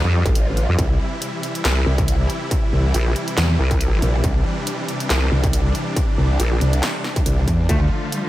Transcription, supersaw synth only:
0.00 0.75 D3 medium
0.00 0.75 F3 medium
0.00 0.75 G3 medium
0.00 0.75 F4 medium
0.79 7.65 C3 medium
0.79 7.65 E3 medium
0.79 7.65 G3 medium
0.79 4.20 E4 medium
4.24 7.66 D4 medium
7.69 8.29 D3 medium
7.69 8.29 F3 medium
7.69 8.29 A3 medium
7.69 8.29 F4 medium

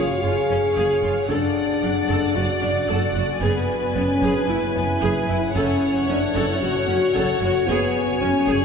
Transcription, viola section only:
0.00 0.22 G#4 soft
0.24 0.32 F4 soft
0.50 0.58 C#4 soft
0.76 1.01 G#4 soft
1.03 1.11 F4 soft
1.29 1.54 A4 soft
1.82 1.90 D4 soft
2.09 2.34 A4 soft
2.35 2.43 F#4 soft
2.62 2.70 D4 soft
2.88 3.14 A4 soft
3.15 3.23 F#4 soft
3.42 3.67 G#4 soft
3.95 4.03 B3 soft
4.22 4.47 G#4 soft
4.49 4.57 E4 soft
4.76 4.84 B3 soft
5.03 5.27 G#4 medium
5.29 5.37 E4 soft
5.56 5.80 A4 medium
6.09 6.17 C#4 soft
6.35 6.60 A4 soft
6.62 6.70 F#4 soft
6.88 6.96 C#4 soft
7.15 7.40 A4 medium
7.43 7.51 F#4 medium
7.70 7.94 G#4 medium
8.22 8.30 C#4 soft
8.49 8.64 G#4 medium

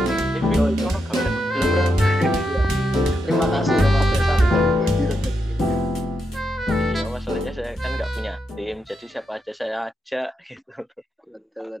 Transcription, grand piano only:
0.41 0.53 E3 medium
0.41 0.53 A3 medium
0.41 0.53 D4 medium
0.41 0.53 G4 medium
0.41 0.54 B4 medium
1.62 2.17 D3 medium
1.62 2.17 G3 medium
1.62 2.18 C4 medium
1.62 2.18 F4 medium
1.62 2.18 A4 medium
2.21 2.33 C3 medium
2.21 2.33 F3 medium
2.21 2.33 B3 medium
2.21 2.33 E4 medium
2.21 2.34 G4 medium
2.93 3.05 D3 medium
2.93 3.05 G3 medium
2.93 3.05 C4 medium
2.93 3.06 F4 medium
2.93 3.06 A4 medium
3.29 3.76 B2 medium
3.29 3.65 F3 medium
3.29 3.66 E4 medium
3.29 3.77 A4 medium
3.29 3.77 C5 medium
3.66 3.77 C3 medium
3.66 3.78 F3 medium
3.66 3.78 B3 medium
3.66 3.78 E4 medium
3.66 3.78 G4 medium
4.50 5.06 E3 medium
4.50 5.06 A3 medium
4.50 5.06 D4 medium
4.50 5.06 G4 medium
4.50 5.07 B4 medium
5.59 6.14 C3 medium
5.59 6.15 F3 medium
5.59 6.15 B3 medium
5.59 6.15 E4 medium
5.59 6.15 G4 medium
6.67 6.89 E3 medium
6.67 6.89 A3 medium
6.67 6.89 D4 medium
6.67 6.90 G4 medium
6.67 6.90 B4 medium
7.27 7.39 D3 medium
7.27 7.39 G3 medium
7.27 7.39 C4 medium
7.27 7.39 F4 medium
7.27 7.39 A4 medium
8.49 8.70 E3 medium
8.49 8.70 A3 medium
8.49 8.70 D4 medium
8.49 8.71 G4 medium
8.49 8.71 B4 medium
9.08 9.19 D3 medium
9.08 9.19 G3 medium
9.08 9.20 C4 medium
9.08 9.20 F4 medium
9.08 9.20 A4 medium

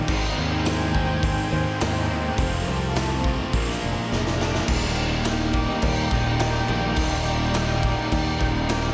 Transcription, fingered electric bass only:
0.08 0.33 G#1 medium
0.38 1.35 D#2 medium
1.52 1.65 D#2 medium
1.82 2.30 D#2 medium
2.38 2.63 F1 medium
2.68 3.40 C2 medium
3.53 3.78 A#1 loud
3.83 3.95 F1 medium
4.12 4.60 F1 medium
4.69 5.65 D#1 medium
5.83 6.07 D#2 loud
6.11 6.60 D#1 medium
6.69 6.93 A#1 loud
6.97 7.94 D#1 loud
8.12 8.37 D#2 loud
8.41 8.89 D#1 medium

